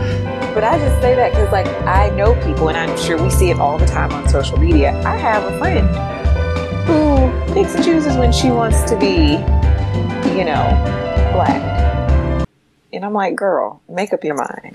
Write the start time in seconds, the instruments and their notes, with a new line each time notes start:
Already playing: fingered electric bass G1, grand piano B2 F3 A3 B4, string section B4 B5
0.11 muted clean electric guitar stroke, closed hi-hat, high conga
0.26 clean electric guitar D4 G4 B4 G5, grand piano C5
0.41 grand piano B4, muted clean electric guitar stroke, cross-stick, closed hi-hat, muted conga
0.56 grand piano D5, muted clean electric guitar stroke, high conga
0.72 fingered electric bass G1, clean electric guitar D4 G4 B4 F5, closed hi-hat, low conga
0.87 fingered electric bass G2, grand piano C5, muted clean electric guitar stroke, kick
1.02 clean electric guitar D4 G4 B4 F5, grand piano B4, closed hi-hat, low conga
1.18 grand piano C5, muted clean electric guitar stroke, muted fingered electric bass stroke
1.34 fingered electric bass G1, clean electric guitar D4 G4 B4 G5, grand piano D5, kick, closed hi-hat
1.49 muted clean electric guitar stroke, high conga
1.64 clean electric guitar D4 G4 B4 F5, muted fingered electric bass stroke, cross-stick, closed hi-hat, muted conga
1.79 fingered electric bass B1, grand piano D5, muted clean electric guitar stroke, muted conga, high conga
1.95 clean electric guitar D4 G4 B4 F5, grand piano C5, kick, closed hi-hat, low conga
2.10 fingered electric bass B1, muted clean electric guitar stroke
2.25 fingered electric bass C2, clean electric guitar D4 G4 B4 E5, string section C5 C6, kick, closed hi-hat, muted conga
2.41 grand piano G4, cross-stick, closed hi-hat
2.56 grand piano B2 E3 D4, muted clean electric guitar stroke, closed hi-hat, high conga
2.72 clean electric guitar D4 G4 B4 E5, grand piano A4, closed hi-hat
2.87 clean electric guitar D4 G4 B4 E5, grand piano B4, cross-stick, closed hi-hat
3.02 grand piano A4, high conga
3.18 fingered electric bass C2, muted clean electric guitar stroke, closed hi-hat, low conga
3.33 fingered electric bass C3, muted clean electric guitar stroke, kick
3.47 grand piano B2 E3 D4, muted clean electric guitar stroke, closed hi-hat, low conga
3.64 muted clean electric guitar stroke, muted fingered electric bass stroke, muted conga
3.79 fingered electric bass C2, clean electric guitar D4 G4 B4 E5, kick, closed hi-hat
3.96 muted clean electric guitar stroke, high conga
4.10 muted clean electric guitar stroke, muted fingered electric bass stroke, cross-stick, closed hi-hat, muted conga
4.25 fingered electric bass C2, clean electric guitar D4 G4 B4 E5, kick, muted conga, high conga
4.40 muted clean electric guitar stroke, closed hi-hat, low conga
4.56 fingered electric bass D2, muted clean electric guitar stroke, kick
4.71 fingered electric bass E2, grand piano G3 B3 D4, clean electric guitar D4 G4 B4 G5, string section E5 E6, kick, closed hi-hat
4.86 muted clean electric guitar stroke, closed hi-hat, muted conga
5.02 muted clean electric guitar stroke, closed hi-hat, high conga
5.17 clean electric guitar D4 G4 B4 G5, closed hi-hat
5.33 grand piano B4, muted clean electric guitar stroke, cross-stick, closed hi-hat, muted conga
5.48 muted clean electric guitar stroke, muted conga, high conga
5.64 fingered electric bass E2, clean electric guitar D4 G4 B4 E5, closed hi-hat, low conga
5.75 fingered electric bass E3, grand piano D5, kick
5.79 muted clean electric guitar stroke
5.93 string section D5 D6, grand piano G5, muted clean electric guitar stroke, closed hi-hat, muted conga, low conga
6.09 clean electric guitar D4 G4 B4 E5, muted fingered electric bass stroke
6.25 fingered electric bass E2, muted clean electric guitar stroke, kick, closed hi-hat
6.36 grand piano B4
6.41 muted clean electric guitar stroke, high conga
6.56 muted clean electric guitar stroke, muted fingered electric bass stroke, cross-stick, closed hi-hat, muted conga
6.71 fingered electric bass G2, muted clean electric guitar stroke, muted conga, high conga
6.86 clean electric guitar D4 G4 B4 E5, open hi-hat, low conga
7.02 fingered electric bass C2, muted clean electric guitar stroke
7.16 fingered electric bass D2, french horn section D3 F3 C4 D4 G4, clean electric guitar F4 G4 C5 E5, string section C5 C6, kick, closed hi-hat, muted conga
7.33 muted conga
7.47 grand piano F3 G3 C4 E4, muted clean electric guitar stroke, closed hi-hat, high conga
7.63 clean electric guitar F4 G4 C5 E5, closed hi-hat
7.78 clean electric guitar F4 G4 C5 E5, grand piano D5, snare, clap, closed hi-hat
7.93 high conga
8.09 fingered electric bass D2, grand piano F5, muted clean electric guitar stroke, closed hi-hat, low conga
8.24 fingered electric bass D3, muted clean electric guitar stroke, kick
8.39 grand piano F3 G3 C4 E4 G5, muted clean electric guitar stroke, closed hi-hat, muted conga, low conga
8.56 muted clean electric guitar stroke, muted conga
8.70 clean electric guitar F4 G4 C5 E5, string section A4 A5, grand piano D5, kick, closed hi-hat
8.87 muted clean electric guitar stroke, high conga
9.01 muted clean electric guitar stroke, muted fingered electric bass stroke, snare, clap, closed hi-hat
9.16 fingered electric bass D2, clean electric guitar F4 G4 C5 E5, kick, muted conga, high conga
9.32 muted clean electric guitar stroke, closed hi-hat, low conga
9.47 fingered electric bass F1, muted clean electric guitar stroke, kick
9.62 fingered electric bass G1, french horn section G3 D4 B4, clean electric guitar D4 G4 B4 G5, string section B4 B5, kick, closed hi-hat
9.78 muted clean electric guitar stroke, snare, closed hi-hat, muted conga
9.93 grand piano F3 A3 B3, muted clean electric guitar stroke, closed hi-hat, high conga
10.09 clean electric guitar D4 G4 B4 G5, closed hi-hat
10.23 muted clean electric guitar stroke, snare, clap, closed hi-hat
10.39 muted clean electric guitar stroke, high conga
10.54 fingered electric bass G1, clean electric guitar D4 G4 B4 F5, grand piano F5, closed hi-hat, low conga
10.70 fingered electric bass G2, muted clean electric guitar stroke, kick
10.84 clean electric guitar D4 G4 B4 F5, grand piano D5, closed hi-hat, low conga
11.01 muted fingered electric bass stroke, muted clean electric guitar stroke
11.05 grand piano E5
11.16 fingered electric bass G2, clean electric guitar D4 G4 B4 G5, kick, closed hi-hat
11.26 grand piano F5
11.31 muted clean electric guitar stroke, high conga
11.46 grand piano E5, muted fingered electric bass stroke, muted clean electric guitar stroke, snare, clap, closed hi-hat, muted conga
11.62 fingered electric bass G1, muted clean electric guitar stroke, muted conga, high conga
11.67 grand piano F5
11.77 clean electric guitar D4 G4 B4 F5, kick, closed hi-hat, low conga
11.87 grand piano D5
11.93 fingered electric bass B1, muted clean electric guitar stroke
12.07 fingered electric bass C2, grand piano B2 E3 D4 C5, french horn section B2 G3 E4, clean electric guitar D4 G4 B4 E5, string section C5 C6, kick, closed hi-hat, muted conga
12.24 muted conga
12.29 grand piano D5
12.39 muted clean electric guitar stroke, closed hi-hat, high conga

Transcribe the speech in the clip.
But I just say that because, like, I know people, and I'm sure we see it all the time on social media. I have a friend who picks and chooses when she wants to be, you know, black. And I'm like, girl, make up your mind.